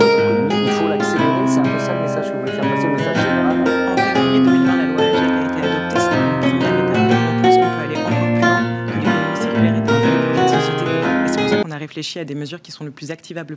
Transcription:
0.00 0.16 C#3 medium
0.00 0.66 G#3 medium
0.00 1.64 C4 soft
0.00 0.67 F4 soft
0.00 0.50 A#4 loud
0.18 1.14 G#2 medium
0.50 0.99 G#4 medium
0.66 1.64 G#3 medium
0.66 1.16 G4 medium
1.00 1.16 F4 medium
1.16 2.14 C3 medium
1.16 3.17 E4 medium
1.64 2.98 G3 medium
1.64 2.46 G#3 soft
2.47 3.16 G#3 soft
2.63 2.97 C#3 medium
2.98 3.15 E3 medium
3.15 5.12 F2 medium
3.15 3.65 F3 soft
3.15 3.50 C4 soft
3.15 5.13 D#4 soft
3.15 3.66 F4 soft
3.50 5.13 C4 soft
3.66 4.64 F3 medium
3.66 3.97 A#4 medium
3.97 4.14 G4 medium
4.15 4.64 C3 medium
4.15 4.47 G#4 medium
4.47 4.64 F4 medium
4.64 5.13 F3 medium
4.64 4.98 G4 medium
4.98 5.47 A4 medium
5.13 6.61 F2 medium
5.13 5.62 F3 soft
5.13 6.10 D#4 soft
5.63 7.09 F3 medium
5.63 5.95 A4 soft
5.96 6.12 F4 medium
6.11 7.09 C3 medium
6.11 6.45 D#4 medium
6.43 6.60 C#4 medium
6.61 6.94 F#2 medium
6.61 6.94 D#4 medium
6.94 7.08 A2 medium
6.94 7.10 F#4 medium
7.09 8.06 A#2 medium
7.09 7.57 F3 soft
7.09 9.04 A#3 soft
7.09 7.44 G4 medium
7.44 7.60 F#4 medium
7.58 9.04 F3 medium
7.58 7.93 F4 medium
7.95 8.10 D#4 medium
8.07 8.56 A#2 medium
8.07 8.42 D4 medium
8.42 8.58 F4 medium
8.57 8.90 A#2 medium
8.88 9.04 G#2 medium
9.04 9.54 G2 medium
9.04 10.02 G3 soft
9.04 9.39 A#3 soft
9.04 10.03 C#4 soft
9.04 9.88 F4 soft
9.40 10.03 A#3 soft
9.55 9.88 A2 medium
9.87 10.03 A#2 medium
9.87 10.37 A#4 medium
10.03 11.01 C3 medium
10.03 10.51 E3 soft
10.03 11.02 A#3 soft
10.03 11.02 D#4 soft
10.37 10.53 F#4 medium
10.51 10.85 D#3 medium
10.51 11.03 G#4 medium
10.86 11.03 E3 medium
11.02 11.63 F2 medium
11.02 11.50 G#3 soft
11.02 11.51 D#4 soft
11.02 11.37 F4 soft
11.38 11.63 G#4 medium
11.51 11.63 G#3 medium
11.51 11.63 D#4 soft

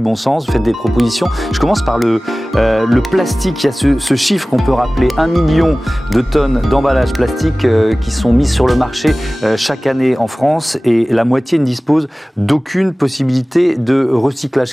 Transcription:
0.48 0.66 A#3 medium
0.48 0.66 D#4 medium
0.48 0.66 F4 medium
0.48 0.66 G4 medium
0.48 0.75 A#5 medium
0.48 kick loud
0.74 0.98 C6 medium
0.86 1.10 A#3 medium
0.86 1.10 D#4 medium
0.86 1.10 F4 medium
0.86 1.11 G4 medium
0.86 kick medium
1.00 1.26 D6 medium
1.00 finger snap loud
1.25 1.78 D#6 loud
1.25 kick medium
1.38 1.85 A#3 medium
1.38 1.85 D#4 medium
1.38 1.85 F4 medium
1.38 1.86 G4 medium
1.51 kick medium
1.76 2.24 F6 loud
1.76 kick medium
2.02 finger snap loud
2.27 2.79 A#3 medium
2.27 2.79 D4 medium
2.27 2.79 F4 medium
2.27 2.79 G4 medium
2.27 2.54 F6 medium
2.53 2.77 D6 loud
2.53 kick loud
2.79 3.03 C6 medium
2.92 3.04 A#3 medium
2.92 3.04 D4 medium
2.92 3.04 F4 medium
2.92 3.04 G4 medium
2.92 kick medium
3.05 3.53 A#5 medium
3.05 finger snap loud
3.17 3.65 A#3 medium
3.17 3.65 D4 medium
3.17 3.65 F4 medium
3.17 3.65 G4 medium
3.30 kick medium
3.81 kick medium
4.07 finger snap loud
4.58 4.76 A3 medium
4.58 4.76 C4 medium
4.58 4.76 F4 medium
4.58 4.76 A4 medium
4.58 4.82 A5 medium
4.58 kick loud
4.84 5.24 F1 medium
4.84 5.11 C6 medium
4.97 5.21 A3 medium
4.97 5.21 C4 medium
4.97 5.21 F4 medium
4.97 5.21 A4 medium
4.97 kick medium
5.10 5.36 D6 medium
5.10 finger snap loud
5.35 5.76 C2 loud
5.35 5.88 D#6 loud
5.35 kick medium
5.48 5.96 A3 medium
5.48 5.96 C4 medium
5.48 5.96 F4 medium
5.48 5.96 A4 medium
5.61 kick medium
5.87 6.17 F1 medium
5.87 6.37 F6 loud
5.87 kick medium
6.12 finger snap loud
6.25 6.35 F1 medium
6.38 6.78 F1 medium
6.38 6.64 F6 medium
6.63 6.81 A#3 medium
6.63 6.81 C4 medium
6.63 6.81 D#4 medium
6.63 6.82 G4 medium
6.63 6.87 D#6 loud
6.63 kick loud
6.89 7.29 C2 medium
6.89 7.16 F6 medium
7.02 7.14 A#3 medium
7.02 7.14 C4 medium
7.02 7.14 D#4 medium
7.02 7.14 G4 medium
7.02 kick medium
7.15 7.63 G6 medium
7.15 finger snap loud
7.27 7.75 A#3 medium
7.27 7.75 C4 medium
7.27 7.75 D#4 medium
7.27 7.75 G4 medium
7.41 7.81 G2 loud
7.41 kick medium
7.92 8.22 C2 loud
7.92 kick medium
8.18 high tom medium
8.30 8.40 C2 medium
8.43 8.63 C2 medium
8.43 mid tom medium
8.56 floor tom medium
8.69 8.83 G1 loud
8.69 8.83 A#3 medium
8.69 8.83 D4 medium
8.69 8.83 F4 medium
8.69 8.83 G4 medium
8.69 8.83 G6 medium
8.69 kick loud
8.69 snare medium
9.07 9.31 G1 loud
9.07 9.31 A#3 medium
9.07 9.31 D4 medium
9.07 9.31 F4 medium
9.07 9.31 G4 medium
9.07 9.31 G6 medium
9.07 kick loud
9.07 crash medium

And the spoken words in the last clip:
bon sens. Vous faites des propositions. Je commence par le, plastique. Il y a ce, chiffre qu'on peut rappeler 1 million de tonnes d'emballage plastique qui sont mises sur le marché chaque année en France et la moitié ne dispose d'aucune possibilité de recyclage.